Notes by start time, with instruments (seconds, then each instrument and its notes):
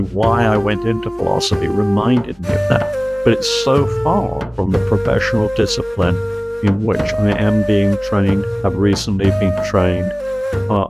Already playing: upright bass A#1
0.23 upright bass G1, ney G4, frame drum, darbuka dum
0.55 darbuka tek, frame drum
0.71 ney F4
1.19 ney G4
1.50 upright bass G1, ney G4, darbuka dum, frame drum
2.17 darbuka tek, frame drum
2.45 ney D5, darbuka dum
2.49 upright bass G1, frame drum
2.80 darbuka tek, frame drum
2.94 ney C5
3.43 ney A#4
3.76 upright bass A#1, ney A4, frame drum, darbuka dum
4.41 darbuka tek, frame drum
4.73 upright bass G1, ney A#4, frame drum, darbuka dum
5.05 frame drum
5.19 ney C5
5.69 ney A#4, darbuka ka
5.98 ney A#4, frame drum
6.03 upright bass G1, darbuka dum
6.35 darbuka ka
6.67 darbuka tek, frame drum
6.94 ney D#5
6.99 upright bass G1, darbuka dum, frame drum
7.31 darbuka tek, frame drum
7.41 ney D5
7.93 ney C5
8.27 upright bass A#1, ney A#4, darbuka dum, frame drum
8.93 darbuka tek, frame drum
9.24 upright bass G1, ney D#5, frame drum, darbuka dum
9.57 darbuka tek, frame drum
9.74 ney D5
10.21 ney C5
10.52 upright bass G1, ney A#4, darbuka dum, frame drum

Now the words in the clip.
why I went into philosophy reminded me of that. But it's so far from the professional discipline in which I am being trained, have recently been trained, uh,